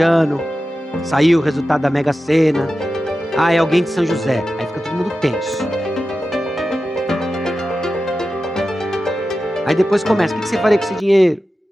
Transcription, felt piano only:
0.00 0.90 G2 medium
0.00 0.93 G3 soft
0.00 0.96 D#5 medium
0.00 0.37 G5 medium
0.39 0.89 C5 medium
0.93 2.51 F2 soft
0.93 1.98 C5 medium
1.48 2.55 C3 soft
2.28 2.53 A4 medium
2.54 4.05 G2 soft
2.54 2.79 A#4 medium
2.68 2.89 A4 soft
2.80 3.03 G4 soft
2.80 3.05 C5 medium
2.95 3.15 A4 soft
3.08 3.31 D5 medium
3.21 3.41 A4 soft
3.34 3.54 G4 soft
3.34 3.57 C5 medium
3.47 3.67 A4 soft
3.59 4.06 D5 medium
3.74 3.93 A4 soft
3.85 4.05 G4 soft
3.98 4.10 A4 soft
4.09 5.56 A2 medium
4.09 5.05 C5 medium
4.24 4.43 A4 soft
4.37 4.56 D#4 soft
4.49 4.68 A4 soft
4.61 4.80 D#5 soft
4.74 4.93 A4 medium
4.86 5.05 D#4 soft
4.98 5.17 A4 medium
5.10 5.30 D#5 soft
5.23 5.42 A4 soft
5.33 5.55 D#4 soft
5.33 5.71 C5 medium
5.47 5.59 A4 medium
5.59 7.04 G2 medium
5.72 5.92 C5 medium
5.85 6.04 G4 medium
5.97 6.17 C5 medium
6.10 6.29 D#5 medium
6.22 6.41 C5 medium
6.32 6.54 G4 medium
6.32 6.56 D5 medium
6.46 6.66 C5 medium
6.57 7.04 D#5 loud
6.71 6.91 C5 medium
6.83 7.03 G4 medium
6.96 7.08 C5 medium
7.09 8.53 F2 medium
7.09 8.04 D5 medium
7.20 7.41 C5 medium
7.33 7.53 G4 medium
7.45 7.65 C5 medium
7.58 7.78 F5 medium
7.70 7.90 C5 medium
7.83 8.03 G4 medium
7.95 8.15 C5 medium
8.07 8.27 F5 medium
8.20 8.40 C5 medium
8.32 8.52 G4 medium
8.44 8.57 C5 medium
8.55 10.01 G2 medium
8.55 9.04 D5 loud
8.68 8.89 A4 medium
8.80 9.01 G4 medium
8.94 9.14 A4 medium
9.05 9.53 C5 medium
9.05 9.26 D5 medium
9.17 9.38 A4 medium
9.29 9.50 G4 medium
9.43 9.63 A4 medium
9.55 9.75 D5 medium
9.68 9.88 A4 medium
9.80 10.00 G4 medium
9.93 10.06 A4 medium
10.05 11.00 A2 medium
10.05 10.53 D#5 loud
10.17 10.38 A4 medium
10.30 10.51 D#4 medium
10.43 10.64 A4 medium
10.55 10.77 C5 medium
10.55 11.00 F5 medium
10.69 10.90 A4 medium
10.81 11.00 D#4 medium
10.95 11.00 A4 medium

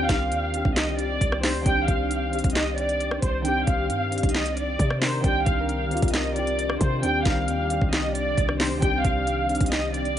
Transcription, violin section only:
0.09 0.72 F5 medium
0.76 0.96 D#5 medium
0.99 1.41 D5 medium
1.43 1.64 C5 medium
1.66 1.86 G5 loud
1.88 2.51 F5 medium
2.55 2.76 D#5 medium
2.78 3.20 D5 medium
3.23 3.43 C5 medium
3.45 3.65 G5 loud
3.67 4.31 F5 medium
4.35 4.55 D#5 medium
4.57 4.99 D5 medium
5.02 5.22 C5 medium
5.24 5.44 G5 loud
5.46 6.10 F5 medium
6.14 6.34 D#5 medium
6.36 6.78 D5 medium
6.81 7.01 C5 medium
7.03 7.23 G5 loud
7.26 7.89 F5 medium
7.93 8.13 D#5 medium
8.15 8.57 D5 medium
8.60 8.80 C5 medium
8.82 9.02 G5 loud
9.05 9.68 F5 medium
9.72 9.92 D#5 medium
9.94 10.19 D5 medium

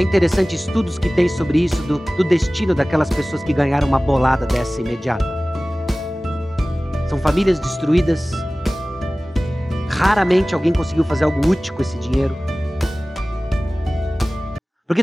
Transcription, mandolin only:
0.00 0.32 B4 medium
0.00 0.67 D5 loud
0.00 1.02 B5 medium
0.33 1.36 B4 medium
0.68 1.71 D5 medium
1.03 2.06 B5 medium
1.38 2.41 B4 medium
1.73 2.76 D5 medium
2.07 3.11 B5 medium
2.42 3.45 B4 loud
2.77 3.81 D5 medium
3.12 3.81 B5 loud
3.47 3.81 B4 medium
3.81 4.84 C#5 medium
4.16 5.19 E5 medium
4.51 5.54 C#6 medium
4.86 5.89 C#5 medium
5.20 6.23 E5 loud
5.55 6.59 C#6 medium
5.90 6.59 C#5 medium
6.25 6.59 E5 medium
6.59 7.62 D6 loud
6.94 7.97 D5 medium
7.28 8.31 E5 medium
7.63 8.66 D6 medium
7.98 9.00 D5 loud
8.32 9.36 E5 medium
8.67 9.36 D6 medium
9.02 9.36 D5 medium
9.36 10.39 B4 medium
9.71 10.73 D5 medium
10.06 11.08 B5 medium
10.40 11.43 B4 medium
10.75 11.78 D5 loud
11.10 12.13 B5 medium
11.44 12.13 B4 medium
11.79 12.13 D5 medium
12.13 13.16 D6 medium
12.48 13.51 D5 medium
12.83 13.85 F#5 medium
13.17 14.20 D6 medium
13.52 14.54 D5 medium
13.86 14.58 F#5 medium
14.21 14.58 D6 medium

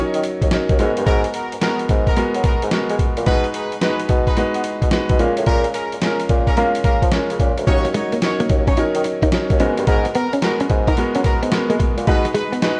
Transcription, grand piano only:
0.00 0.52 F#3 loud
0.00 0.52 C#4 medium
0.00 0.53 D#4 medium
0.00 0.53 A#4 loud
0.52 0.79 F#3 medium
0.52 0.79 C#4 medium
0.52 0.80 D#4 medium
0.52 0.79 A#4 loud
0.79 1.49 G#3 medium
0.79 1.49 B3 medium
0.79 1.49 F#4 medium
0.79 1.49 A#4 medium
1.62 1.98 G#3 medium
1.62 1.98 B3 medium
1.62 1.98 F#4 medium
1.62 1.99 A#4 medium
2.17 2.53 G#3 medium
2.17 2.53 B3 medium
2.17 2.53 F#4 medium
2.17 2.53 A#4 loud
2.72 3.08 G#3 medium
2.72 3.08 B3 medium
2.72 3.08 F#4 medium
2.72 3.09 A#4 medium
3.27 3.63 G#3 medium
3.27 3.63 D#4 medium
3.27 3.63 F#4 medium
3.27 3.64 B4 medium
3.82 4.18 G#3 medium
3.82 4.18 D#4 medium
3.82 4.18 F#4 medium
3.82 4.19 B4 medium
4.37 4.73 G#3 medium
4.37 4.73 D#4 medium
4.37 4.74 F#4 medium
4.37 4.74 B4 loud
4.92 5.18 G#3 medium
4.92 5.20 D#4 medium
4.92 5.20 F#4 medium
4.92 5.20 B4 loud
5.19 5.89 G#3 medium
5.19 5.89 C#4 medium
5.19 5.89 F4 medium
5.19 5.89 A#4 medium
6.02 6.38 G#3 medium
6.02 6.39 C#4 medium
6.02 6.39 F4 medium
6.02 6.39 A#4 medium
6.57 6.93 G#3 medium
6.57 6.93 C#4 medium
6.57 6.94 F4 medium
6.57 6.94 A#4 medium
7.12 7.48 G#3 medium
7.12 7.48 C#4 medium
7.12 7.49 F4 medium
7.12 7.49 A#4 medium
7.67 8.03 F#3 medium
7.67 8.03 C#4 medium
7.67 8.04 D#4 medium
7.67 8.04 A#4 medium
8.22 8.58 F#3 medium
8.22 8.59 C#4 medium
8.22 8.59 D#4 medium
8.22 8.59 A#4 medium
8.78 9.14 F#3 medium
8.78 9.14 C#4 medium
8.78 9.14 D#4 medium
8.78 9.14 A#4 loud
9.32 9.60 F#3 medium
9.32 9.60 C#4 medium
9.32 9.60 D#4 medium
9.32 9.60 A#4 medium
9.60 10.29 G#3 medium
9.60 10.29 B3 medium
9.60 10.30 F#4 medium
9.60 10.30 A#4 medium
10.42 10.79 G#3 medium
10.42 10.79 B3 medium
10.42 10.79 F#4 medium
10.42 10.79 A#4 medium
10.98 11.34 G#3 medium
10.98 11.34 B3 medium
10.98 11.34 F#4 medium
10.98 11.34 A#4 medium
11.52 11.89 G#3 medium
11.52 11.89 B3 medium
11.52 11.89 F#4 medium
11.52 11.89 A#4 loud
12.07 12.43 G#3 medium
12.07 12.44 D#4 medium
12.07 12.44 F#4 medium
12.07 12.44 B4 medium
12.62 12.79 G#3 medium
12.62 12.79 D#4 medium
12.62 12.79 F#4 medium
12.62 12.79 B4 loud

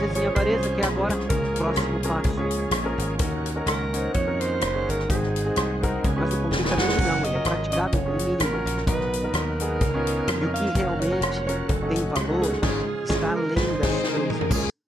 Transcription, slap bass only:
0.00 0.29 G#1 medium
0.36 0.77 C2 medium
0.82 1.06 B1 medium
1.09 1.27 C2 medium
1.30 1.71 C#2 loud
1.77 2.18 C2 medium
2.24 2.65 C#2 medium
2.71 2.94 A#1 medium
2.98 3.16 G#1 medium
3.19 3.60 D#2 loud
3.66 4.07 C#2 medium
4.15 4.64 F2 medium
4.62 4.85 F#1 medium
4.89 5.06 G1 medium
5.09 5.49 G#1 medium
5.57 5.97 C2 medium
6.04 6.52 C#2 medium
6.51 6.73 E1 loud
6.77 6.95 F1 medium
6.98 7.38 F#1 loud
7.45 7.85 G#1 medium
7.93 8.33 F#1 medium
8.40 8.62 A1 medium
8.65 8.83 A#1 medium
8.87 9.27 B1 medium
9.33 9.81 D#2 medium
9.81 10.21 C#2 medium
10.27 10.68 F2 medium
10.75 11.15 F#1 loud
11.21 11.61 F1 medium
11.69 12.09 F#1 medium
12.16 12.56 C#2 medium
12.63 12.81 G#1 loud
13.10 13.28 G#1 loud
13.57 13.75 G#1 medium
13.83 13.97 G#1 medium
14.51 14.70 C#2 loud

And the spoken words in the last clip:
vezes em avareza, quer agora o próximo passo. Mas o contentamento não, ele é praticável com o mínimo. E o que realmente tem valor está além das coisas